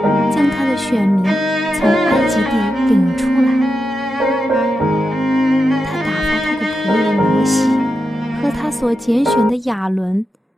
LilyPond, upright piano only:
<<
  \new Staff \with { instrumentName = "Upright piano" } { \time 4/4 \key aes \major \tempo 4 = 101 <ees' g' bes'>4. r4. <ees' g' des''>8 <des' bes' c''>8~ | <des' bes' c''>4 r2 <des' bes' c''>8 <des' bes' c''>8 | <c' aes' bes'>4. r2 <c' aes' bes'>8 | <c' aes' bes'>4. r2 <c' aes' bes'>8 | }
  \new Staff \with { instrumentName = "Upright piano" } { \clef bass \time 4/4 \key aes \major <g,, g,>2.~ <g,, g,>8 <bes,, bes,>8~ | <bes,, bes,>2.~ <bes,, bes,>8 r8 | <aes,, aes,>1 | <aes,, aes,>1 | }
>>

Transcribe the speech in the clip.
将他的选民从埃及地领出来。他打发他的仆人摩西和他所拣选的亚伦，